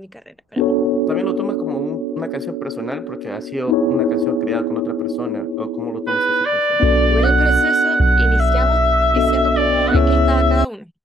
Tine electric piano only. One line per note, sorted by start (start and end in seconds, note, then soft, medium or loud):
0.56 3.65 B3 medium
0.56 3.66 D4 medium
0.56 3.66 F#4 medium
0.60 3.67 A4 medium
0.60 3.68 C#5 medium
3.68 6.38 B3 medium
3.68 6.38 D#4 medium
3.68 6.39 E4 medium
3.72 6.40 G#4 medium
3.72 6.41 C#5 medium
6.80 9.11 B3 medium
6.80 9.11 D4 medium
6.80 9.12 F#4 medium
6.84 9.13 A4 medium
6.84 9.13 D5 medium
9.15 9.90 B3 soft
9.15 9.94 D4 soft
9.15 9.94 F#4 soft
9.15 9.94 A4 soft
9.15 9.23 D#5 soft
9.24 9.98 E5 medium
9.91 10.65 B3 medium
9.91 10.65 C#4 medium
9.91 10.65 E4 medium
9.95 10.65 G#4 medium
9.95 10.65 C#5 medium